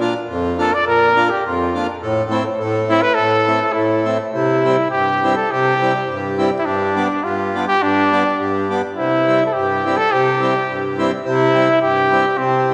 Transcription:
0.00 0.14 A#2 medium
0.00 0.14 A#3 medium
0.00 0.14 D4 medium
0.00 0.14 F4 medium
0.28 0.72 F2 medium
0.58 0.71 A#3 medium
0.58 0.71 D4 soft
0.58 0.71 F4 medium
0.58 0.76 A4 medium
0.74 0.87 D5 medium
0.86 1.30 A#2 medium
0.86 1.31 A#4 medium
1.16 1.29 A#3 medium
1.16 1.29 D4 soft
1.16 1.29 F4 medium
1.30 1.44 G4 medium
1.44 1.87 F2 medium
1.44 1.86 F4 medium
1.74 1.87 A#3 soft
1.74 1.87 D4 medium
1.74 1.87 F4 medium
2.02 2.45 A2 medium
2.30 2.43 A3 medium
2.30 2.43 C4 medium
2.30 2.44 E4 medium
2.59 3.02 A2 medium
2.89 3.01 A3 medium
2.89 3.01 C4 soft
2.89 3.04 E4 medium
2.89 3.02 E4 medium
3.02 3.16 B4 medium
3.15 3.60 A2 medium
3.15 3.74 A4 medium
3.47 3.59 A3 medium
3.47 3.59 C4 soft
3.47 3.60 E4 medium
3.72 4.19 A2 medium
3.72 4.18 E4 medium
4.05 4.17 A3 medium
4.05 4.18 C4 soft
4.05 4.18 E4 medium
4.31 4.77 C3 medium
4.31 4.86 E4 medium
4.65 4.77 G3 medium
4.65 4.77 C4 soft
4.65 4.77 E4 medium
4.90 5.36 G2 medium
4.90 5.32 G4 medium
5.23 5.35 G3 medium
5.23 5.35 C4 medium
5.23 5.35 E4 medium
5.36 5.53 A4 medium
5.51 5.94 C3 medium
5.51 6.38 G4 medium
5.81 5.93 G3 soft
5.81 5.93 C4 soft
5.81 5.93 E4 medium
6.08 6.51 G2 medium
6.38 6.50 G3 medium
6.38 6.50 C4 medium
6.38 6.50 E4 medium
6.59 6.67 E4 medium
6.65 7.08 G2 medium
6.65 7.25 D4 medium
6.95 7.07 G3 medium
6.95 7.08 B3 medium
6.95 7.08 D4 medium
7.24 7.66 G2 medium
7.24 7.67 F4 medium
7.54 7.65 G3 medium
7.54 7.66 B3 soft
7.54 7.66 D4 medium
7.68 7.84 G4 medium
7.82 8.24 G2 medium
7.82 8.69 D4 medium
8.12 8.23 G3 medium
8.12 8.23 B3 soft
8.12 8.23 D4 medium
8.39 8.83 G2 medium
8.70 8.82 G3 medium
8.70 8.82 B3 medium
8.70 8.82 D4 medium
8.95 9.41 C3 medium
8.95 9.44 E4 medium
9.28 9.40 G3 soft
9.28 9.40 C4 soft
9.28 9.40 E4 medium
9.46 9.55 A4 medium
9.53 9.99 G2 medium
9.53 9.99 G4 medium
9.86 9.98 G3 medium
9.86 9.98 C4 medium
9.86 9.98 E4 medium
9.97 10.14 A4 medium
10.12 10.56 C3 medium
10.12 11.00 G4 medium
10.41 10.54 G3 soft
10.41 10.54 C4 soft
10.41 10.54 E4 medium
10.68 11.12 G2 medium
10.98 11.11 G3 medium
10.98 11.11 C4 medium
10.98 11.12 E4 medium
11.25 11.69 C3 medium
11.25 11.80 E4 medium
11.54 11.68 G3 medium
11.54 11.68 C4 medium
11.54 11.68 E4 medium
11.81 12.26 G2 medium
11.81 12.39 G4 medium
12.11 12.25 G3 soft
12.11 12.25 C4 medium
12.11 12.25 E4 medium
12.37 12.73 C3 medium
12.37 12.73 C4 medium
12.70 12.73 G3 medium

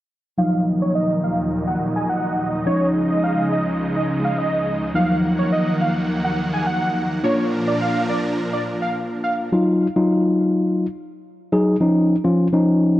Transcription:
0.38 2.64 D#2 medium
0.38 2.64 A#2 medium
0.38 2.65 D#3 medium
0.38 2.63 F3 medium
0.38 2.62 F#3 medium
0.38 4.91 D#4 medium
0.38 2.63 D#4 medium
0.38 4.91 D#5 medium
0.38 0.59 F5 loud
0.82 0.92 C#5 medium
0.95 1.16 D#5 medium
1.24 1.35 F5 medium
1.67 1.77 F#5 medium
1.96 2.06 G#5 medium
2.09 2.51 F#5 medium
2.66 4.93 C#2 medium
2.66 4.93 C#3 medium
2.66 4.91 F3 medium
2.66 4.93 G#3 medium
2.66 4.91 C#4 medium
2.66 4.92 D#4 medium
2.66 2.87 C#5 loud
3.10 3.20 D#5 medium
3.24 3.44 F5 medium
3.52 3.63 D#5 medium
3.96 4.06 D#5 medium
4.25 4.34 F5 medium
4.38 4.79 D#5 medium
4.94 7.21 D#2 medium
4.94 7.21 D#3 medium
4.94 7.20 F3 medium
4.94 7.19 F#3 medium
4.94 7.21 A#3 medium
4.94 7.20 D#4 medium
4.94 5.16 F5 loud
4.94 7.21 F#5 medium
5.39 5.49 C#5 medium
5.53 5.73 D#5 medium
5.81 5.92 F5 medium
6.25 6.34 F#5 medium
6.53 6.63 G#5 medium
6.67 7.08 F#5 medium
7.23 9.50 A#2 medium
7.23 9.50 F3 medium
7.23 9.48 A#3 medium
7.23 9.50 D4 medium
7.23 9.48 D4 medium
7.23 9.49 F4 medium
7.23 9.50 A#4 medium
7.23 7.45 C#5 medium
7.68 7.77 D5 medium
7.81 8.02 F5 medium
8.09 8.20 D5 medium
8.53 8.63 D5 medium
8.82 8.92 F5 medium
9.24 9.35 F5 medium
9.52 9.86 F#3 medium
9.52 9.86 D#4 medium
9.52 9.86 F4 medium
9.96 10.85 F#3 medium
9.96 10.85 D#4 medium
9.96 10.86 F4 medium
11.52 11.75 F#3 medium
11.52 11.75 D#4 medium
11.52 11.75 G#4 medium
11.80 12.15 F3 medium
11.80 12.15 C#4 medium
11.80 12.15 D#4 medium
12.24 12.47 F3 medium
12.24 12.47 C#4 medium
12.24 12.47 F4 loud
12.53 12.99 F3 medium
12.53 12.99 C#4 medium
12.53 12.99 D#4 medium

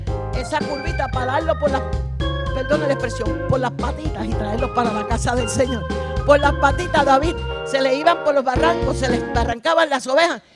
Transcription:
0.07 0.34 G#1 medium
0.07 0.84 G#2 medium
0.07 0.35 G4 medium
0.07 0.35 G#4 medium
0.07 0.35 C5 medium
0.07 kick medium
0.07 closed hi-hat medium
0.33 0.68 A#1 medium
0.33 0.47 F5 medium
0.33 kick medium
0.33 closed hi-hat medium
0.60 0.87 G4 medium
0.60 0.88 G#4 medium
0.60 0.88 C5 medium
0.60 1.10 G5 loud
0.60 snare loud
0.60 closed hi-hat loud
0.87 0.98 C2 loud
0.87 kick medium
0.87 closed hi-hat medium
1.01 1.12 G#1 medium
1.13 1.36 G#2 loud
1.13 1.41 G4 medium
1.13 1.41 G#4 medium
1.13 1.42 C5 medium
1.13 1.89 D#5 medium
1.13 kick medium
1.13 closed hi-hat medium
1.40 1.63 D#2 medium
1.40 closed hi-hat medium
1.66 1.90 D#2 medium
1.66 1.93 G4 medium
1.66 1.94 G#4 medium
1.66 1.94 C5 medium
1.66 snare medium
1.66 closed hi-hat medium
1.93 2.16 C2 medium
1.93 kick loud
1.93 closed hi-hat medium
2.20 2.42 C#2 loud
2.20 2.96 C#3 medium
2.20 2.47 C#4 medium
2.20 2.47 F4 medium
2.20 2.48 C5 medium
2.20 2.48 C#5 loud
2.20 kick medium
2.20 closed hi-hat medium
2.46 2.69 G#1 loud
2.46 3.49 C5 loud
2.46 kick medium
2.46 closed hi-hat medium
2.73 2.96 C#3 medium
2.73 3.00 C#4 medium
2.73 3.00 F4 medium
2.73 3.01 A#4 medium
2.73 snare loud
2.73 closed hi-hat medium
2.99 3.22 G#1 medium
2.99 closed hi-hat medium
3.25 3.48 G#1 medium
3.25 3.52 C#4 medium
3.25 3.53 F4 medium
3.25 3.53 C5 medium
3.25 kick medium
3.25 closed hi-hat medium
3.52 3.75 C#3 medium
3.52 closed hi-hat medium
3.79 3.90 C#2 medium
3.79 4.05 D#4 medium
3.79 4.04 C5 medium
3.79 snare medium
3.79 closed hi-hat medium
4.05 4.16 F#1 medium
4.05 4.19 G#4 medium
4.05 4.18 F5 medium
4.05 kick medium
4.05 closed hi-hat medium
4.19 4.30 G1 medium
4.19 4.44 F4 medium
4.19 4.44 C#5 medium
4.31 4.54 G#1 medium
4.31 5.08 G#2 medium
4.31 4.59 G4 medium
4.31 4.59 G#4 medium
4.31 4.60 C5 medium
4.31 kick loud
4.31 closed hi-hat medium
4.58 4.92 A#1 loud
4.58 5.09 G#4 loud
4.58 kick medium
4.58 snare soft
4.58 closed hi-hat medium
4.85 5.12 G4 medium
4.85 5.12 G#4 medium
4.85 5.13 C5 medium
4.85 snare loud
4.85 closed hi-hat loud
5.11 5.22 C2 loud
5.11 kick medium
5.11 closed hi-hat medium
5.24 5.36 G#1 medium
5.37 5.60 G#2 loud
5.37 5.64 G4 medium
5.37 5.65 G#4 medium
5.37 5.52 A#4 medium
5.37 5.66 C5 medium
5.37 kick medium
5.37 closed hi-hat medium
5.64 5.87 D#2 loud
5.64 6.20 C5 loud
5.64 closed hi-hat medium
5.90 6.13 D#2 medium
5.90 6.17 G4 medium
5.90 6.18 G#4 medium
5.90 6.19 C5 medium
5.90 snare medium
5.90 closed hi-hat medium
6.16 6.40 C2 medium
6.16 6.28 G#4 medium
6.16 kick loud
6.16 closed hi-hat medium
6.39 6.45 C#5 medium
6.43 6.66 C#2 loud
6.43 7.19 C#3 medium
6.43 6.70 C#4 medium
6.43 6.71 F4 medium
6.43 6.71 C5 medium
6.43 7.20 C5 loud
6.43 kick medium
6.43 closed hi-hat medium
6.70 7.04 G#1 medium
6.70 kick medium
6.70 closed hi-hat medium
6.83 snare soft
6.96 7.23 C#4 medium
6.96 7.24 F4 medium
6.96 7.24 C5 medium
6.96 snare loud
6.96 closed hi-hat medium
7.23 7.34 A#1 loud
7.23 8.26 A#4 loud
7.23 kick medium
7.23 closed hi-hat medium
7.36 7.47 C2 medium
7.36 snare soft
7.49 8.25 D#3 medium
7.49 7.76 D#4 medium
7.49 7.77 G4 medium
7.49 7.77 C#5 medium
8.02 8.29 D#4 medium
8.02 8.30 G4 medium
8.02 8.30 C#5 loud
8.56 8.83 A#1 loud
8.56 9.31 A#2 medium
8.56 8.82 A#3 loud
8.56 8.82 C#4 loud
8.56 8.83 F4 loud
8.56 8.83 A#4 loud
8.56 kick loud
8.56 crash loud
8.82 9.16 C2 medium
8.82 kick medium
8.82 closed hi-hat medium
9.03 9.09 C4 medium
9.08 9.35 A#3 medium
9.08 9.35 C#4 medium
9.08 9.53 C#4 medium
9.08 9.35 F4 medium
9.08 9.36 A#4 medium
9.08 snare loud
9.08 closed hi-hat medium
9.35 9.46 C#2 loud
9.35 kick loud
9.35 closed hi-hat medium
9.49 9.53 A#1 medium

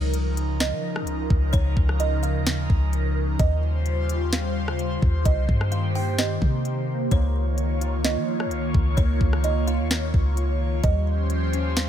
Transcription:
0.00 0.73 C#2 loud
0.00 5.21 C#3 medium
0.00 3.36 F3 medium
0.00 3.36 D#4 medium
0.00 3.36 A#4 medium
0.00 0.11 C#5 loud
0.14 closed hi-hat medium
0.37 closed hi-hat medium
0.60 1.04 D#5 medium
0.60 snare loud
0.60 closed hi-hat medium
0.72 1.02 F3 loud
0.96 cross-stick loud
1.01 1.29 C#2 loud
1.07 closed hi-hat medium
1.30 1.53 C#2 medium
1.30 kick loud
1.53 1.76 C#2 loud
1.53 1.97 C#5 loud
1.53 kick loud
1.53 closed hi-hat medium
1.77 2.36 C#2 loud
1.77 kick medium
1.89 cross-stick medium
2.00 2.22 D#5 loud
2.00 closed hi-hat medium
2.23 2.45 F5 medium
2.23 closed hi-hat medium
2.35 2.68 D#2 loud
2.47 snare loud
2.47 closed hi-hat medium
2.70 3.37 C#2 loud
2.70 kick medium
2.93 closed hi-hat medium
3.39 4.98 D#2 loud
3.39 5.24 G3 medium
3.39 5.24 F4 medium
3.39 7.08 C5 loud
3.39 3.83 D#5 medium
3.39 kick loud
3.39 closed hi-hat medium
3.86 closed hi-hat medium
4.09 closed hi-hat medium
4.33 4.76 F5 medium
4.33 snare loud
4.33 closed hi-hat medium
4.68 cross-stick loud
4.79 closed hi-hat medium
5.02 5.25 D#2 medium
5.02 kick loud
5.25 5.48 C2 loud
5.25 10.80 D#3 medium
5.25 10.80 A#3 medium
5.25 7.10 G4 medium
5.25 5.69 D#5 loud
5.25 kick loud
5.25 closed hi-hat medium
5.49 6.38 G2 loud
5.49 kick medium
5.61 cross-stick loud
5.72 5.94 F5 medium
5.72 closed hi-hat medium
5.95 6.17 G5 medium
5.95 open hi-hat medium
6.19 7.08 D#5 medium
6.19 snare loud
6.19 closed hi-hat medium
6.42 7.09 C3 loud
6.42 kick medium
6.65 closed hi-hat medium
7.11 8.18 C#2 loud
7.11 7.33 A#3 loud
7.11 10.80 F4 medium
7.11 10.80 C#5 loud
7.11 7.55 C#5 loud
7.11 kick loud
7.11 closed hi-hat medium
7.35 8.03 A#3 medium
7.58 closed hi-hat medium
7.81 9.21 F4 medium
7.81 closed hi-hat medium
8.04 8.50 A#3 medium
8.04 8.48 D#5 medium
8.04 snare loud
8.04 closed hi-hat medium
8.16 8.47 F3 loud
8.40 cross-stick loud
8.45 8.73 C#2 loud
8.51 8.97 A#3 medium
8.51 closed hi-hat medium
8.74 8.97 C#2 medium
8.74 kick loud
8.97 9.20 C#2 loud
8.97 9.20 A#3 medium
8.97 9.41 C#5 loud
8.97 kick loud
8.97 closed hi-hat medium
9.21 9.80 C#2 loud
9.21 9.89 A#3 medium
9.21 kick medium
9.33 cross-stick loud
9.44 9.66 D#5 medium
9.44 closed hi-hat medium
9.67 10.84 F4 medium
9.67 9.89 F5 medium
9.67 closed hi-hat medium
9.79 10.12 D#2 medium
9.90 10.36 A#3 medium
9.90 snare loud
9.90 closed hi-hat medium
10.14 10.81 C#2 loud
10.14 kick medium
10.37 10.84 A#3 medium
10.37 closed hi-hat medium
10.84 11.88 D#2 loud
10.84 11.88 F3 medium
10.84 11.06 G3 medium
10.84 11.88 C#4 medium
10.84 11.88 G4 medium
10.84 11.88 C5 loud
10.84 11.27 D#5 loud
10.84 kick loud
10.84 closed hi-hat medium
11.07 11.75 G3 medium
11.30 closed hi-hat medium
11.53 11.88 C#4 medium
11.53 closed hi-hat medium
11.76 11.88 G3 medium
11.76 11.88 F5 medium
11.76 snare loud
11.76 closed hi-hat medium

